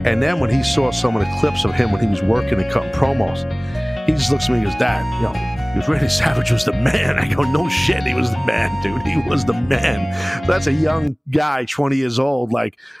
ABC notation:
X:1
M:4/4
L:1/16
Q:1/4=130
K:F#
V:1 name="Recorder"
c4 e4 f2 g4 f2 | e2 c12 z2 | d4 f4 g2 a4 g2 | f2 d12 z2 |
a4 f4 a6 g2 | f2 f2 e8 z4 |]
V:2 name="Clean electric guitar" clef=bass
F,,2 E,2 G, A, C2 E,2 A,2 E,2 G, A, | F,,2 E,2 A,2 C2 E,2 A,2 E,2 A,2 | z2 F,2 A,2 D2 F,2 A,2 F,2 A,2- | A,2 F,2 A,2 D2 F,2 A,2 F,2 F,,2 |
F,,2 E,2 G, A, C2 E,2 A,2 E,2 A,2 | F,,2 E,2 A,2 C2 E,2 G, A, E,2 A,2 |]
V:3 name="Picked electric bass" clef=bass
F,,,2 z F,,, C,,2 A,,,3 z F,,,4 E,,,2 | F,,,2 z F,,, C,,2 A,,,3 z F,,,2 E,,,2 F,,,2 | B,,,2 z B,,, F,,,2 A,,,3 z B,,,4 A,,,2 | B,,,2 z B,,, F,,,2 A,,,3 z B,,,2 F,,,2 F,,,2- |
F,,,2 z F,,, C,,2 F,,3 z F,,,4 E,,,2 | F,,,2 z F,,, C,,2 F,,3 z F,,,2 F,,,2 E,,,2 |]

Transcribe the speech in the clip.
And then when he saw some of the clips of him when he was working and cutting promos, he just looks at me and goes, "Dad, you know." He goes, Randy Savage was the man. I go, no shit, he was the man, dude. He was the man. So that's a young guy, 20 years old, like